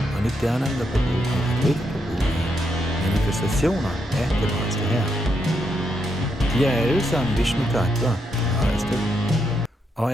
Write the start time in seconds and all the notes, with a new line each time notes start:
0.00 C#1 C#2
0.29 ride
0.49 snare
0.65 C#1 C#2, ride
0.95 B1 B2 B3, kick
1.24 ride
1.62 C#1 C#2, snare, ride
2.20 E1 E2 E3, kick, ride
2.57 ride
3.16 A1 A2 A3, kick, ride
3.52 C#1 C#2, kick, ride
4.12 C#1 C#2, ride
4.30 G#1 G#2 G#3, kick
4.49 ride
5.08 ride
5.26 F#1 F#2 F#3, kick
5.44 snare, ride
6.04 ride
6.22 C#1 C#2
6.40 C#1 C#2 C#3, kick, ride
7.00 ride
7.36 A#1 A#2 A#3, kick, ride
7.66 A#1 A#2
7.96 ride
8.32 A#1 A#2, ride
8.62 G#1 G#2 G#3, kick
8.92 ride
9.28 A#1 A#2, snare, ride